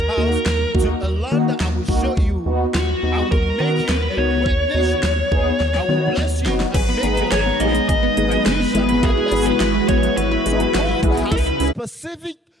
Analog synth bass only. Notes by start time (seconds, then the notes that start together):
0.17 D#2
0.46 D#2
0.75 D#2
1.03 D#2
1.32 D#3
1.60 D#2
1.88 C#2
2.17 D#2
2.46 D#2
2.74 D#2
3.03 D#2
3.32 D#2
3.60 D#3
3.89 D#2
4.17 C#2
4.46 D#2
4.74 D#2
5.03 D#2
5.32 D#2
5.60 D#2
5.89 D#3
6.17 D#2
6.46 F#1
6.74 G#1
7.03 G#1
7.32 G#1
7.60 A#1
7.89 G#1
8.17 G#1
8.46 F#1
8.74 G#1
9.32 G#1
9.60 G#1
9.89 A#1
10.17 G#1
10.46 G#1
10.74 G#1
11.03 B1
11.32 C#2
11.60 C#2